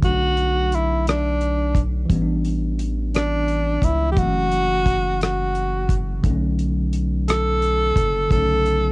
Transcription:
Already playing: C#5
0.00 B1 D3 F#3, kick, closed hi-hat
0.05 A3 D4 F#4
0.37 closed hi-hat
0.72 E4, closed hi-hat
1.07 D4, cross-stick, closed hi-hat
1.41 closed hi-hat
1.75 kick, closed hi-hat
2.05 E3 G3
2.10 A1 B3, kick, closed hi-hat
2.16 C#4
2.22 D4
2.45 closed hi-hat
2.79 closed hi-hat
3.14 D4, cross-stick, closed hi-hat
3.48 closed hi-hat
3.82 C#2 E4, kick, closed hi-hat
4.12 E3 F#3 G4
4.17 F#1 A3 F#4, kick, closed hi-hat
4.23 C4
4.29 C#4
4.52 closed hi-hat
4.86 kick, closed hi-hat
5.21 F#4, cross-stick, closed hi-hat
5.55 closed hi-hat
5.89 kick, closed hi-hat
6.20 C#3 F#3
6.24 B1 D3 A3, kick, closed hi-hat
6.30 C#4
6.59 closed hi-hat
6.93 closed hi-hat
7.28 A4, cross-stick, closed hi-hat
7.62 closed hi-hat
7.96 F#1, kick, closed hi-hat
8.26 C#3 D3
8.31 B1 A3 A4, kick, closed hi-hat
8.36 C#4
8.66 closed hi-hat

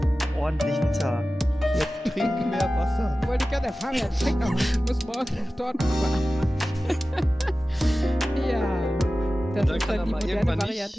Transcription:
Already playing: D#3 A#3 D4 A#4
0.03 C2, kick
0.20 clap, closed hi-hat
0.60 C3 D#3 A#3 D4 D5, closed hi-hat
0.82 G2, kick
1.00 closed hi-hat
1.41 C2, kick, closed hi-hat
1.61 D#5
1.80 clap, closed hi-hat
2.20 F3 G#3 B3 F5
2.53 G#5
2.60 B1 G5, kick, closed hi-hat
3.22 B1, kick, cross-stick
3.40 clap, closed hi-hat
3.81 closed hi-hat
4.02 B1, kick
4.20 F3 G#3 B3, closed hi-hat
4.43 B2
4.61 B1, kick, closed hi-hat
4.74 closed hi-hat
4.87 closed hi-hat
5.01 closed hi-hat
5.14 closed hi-hat
5.27 closed hi-hat
5.79 C2 D#3 A#3 C4 F#4, kick, closed hi-hat, crash
5.89 G4
6.43 G2, kick
6.60 clap, closed hi-hat
6.83 D#2
7.01 closed hi-hat
7.22 C2, kick
7.41 closed hi-hat
7.81 C2 A#3 D#4, kick, closed hi-hat
8.03 C4 F4
8.21 D4 G4, clap, closed hi-hat
8.42 D4 G4
8.61 F4 A#4
8.83 G4 C5
8.99 G#1 F#3 C4 E4 G#4, kick, closed hi-hat
9.41 G#2
9.63 G#1, kick
9.80 clap, closed hi-hat
10.21 closed hi-hat
10.42 G#2, kick
10.61 closed hi-hat

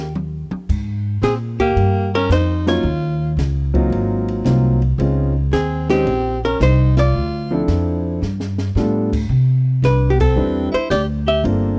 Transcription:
Already playing: D#2 G4
0.15 mid tom
0.50 muted upright bass stroke, mid tom
0.69 G#2, kick, crash
1.22 A#2 C4 G#4, snare, hi-hat pedal, ride
1.59 A#3 G4, kick, ride
1.76 G2, ride
2.15 C#4 A#4
2.29 F2 D#4 C5, snare, hi-hat pedal, ride
2.67 F#3 A#3 C#4 D#4 F4 C#5, snare, ride
2.83 D#2
3.37 C#2, snare, hi-hat pedal, ride
3.74 F#3 A#3 C4 D#4 F4, kick, ride
3.90 G#1, ride
4.28 ride
4.44 C2 F#3 A#3 C4 D#4 F4, snare, hi-hat pedal, ride
4.82 ride
4.98 C#2 G#3 C4 C#4 D#4 F4, ride
5.51 D#2 C4 G#4, snare, hi-hat pedal, ride
5.89 G#3 C4 C#4 D#4 G4 G#4, snare, ride
6.05 A#1, ride
6.45 C#4 A#4
6.60 C2 D#4 C5, snare, hi-hat pedal, ride
6.97 F4 D5, snare, ride
7.13 D2
7.51 F3 C4 D4 E4 A4
7.68 F2, snare, hi-hat pedal, ride
8.22 G2, snare
8.40 snare
8.58 snare
8.75 A2 G3 B3 D4 F4 A4, snare, hi-hat pedal
9.13 kick, crash
9.29 C3
9.82 C2 D4 B4, snare, hi-hat pedal, ride
10.10 B3 G4
10.20 C4 A4, kick, crash
10.36 E2 G3 C4 D4 E4 B4
10.72 E4 C5, muted upright bass stroke, ride
10.90 D2 G4 D5, snare, hi-hat pedal, ride
11.27 G4 E5
11.44 G1 A#3 C4 D4 F4 A4, ride

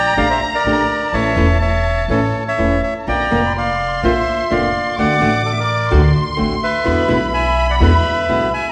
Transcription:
Already playing: A#1 D5 G5 A#5
0.17 A#1 D3 A3 D4 G4 D5 F5
0.30 C5 E5
0.54 A#4 D5
0.64 A#1 D3 A3 D4 G4
1.12 A1 E3 A3 C#4 E4 C#5 E5 A5
1.36 E1 E3 A3 C#4 E4
1.61 C#5 E5
2.08 A1 E3 A3 C#4 E4 A4 C#5
2.47 C#5 E5
2.57 E1 E3 A3 C#4 E4
2.83 C#5 E5
2.99 A5
3.05 A#1 D3 A#3 C4 F4 D5 G5 A#5
3.31 F1 D3 A#3 C4 F4
3.46 B5
3.54 D5 C6
3.58 F5
4.03 A#1 D3 A#3 C4 F4 C5 E5
4.50 F1 D3 A#3 C4 F4 D5 F5
4.97 D2 D3 A3 C4 F#4 D5 F#5 D6
5.20 A1 D3 A3 C4 F#4
5.45 A4 D5
5.52 E5
5.60 A#4 D5
5.91 D2 D3 A3 C4 F#4 C6
6.37 A1 D3 A3 C4 F#4
6.63 B4 E5
6.84 E2 B2 D3 G#3 B3 E4 B5
7.08 B1 B2 D3 G#3 B3 E4
7.34 E5 G#5
7.70 D5 F#5
7.80 E2 B2 D3 G#3 B3 E4 B4 E5
8.29 B1 B2 D3 G#3 B3 E4
8.54 E5 G#5

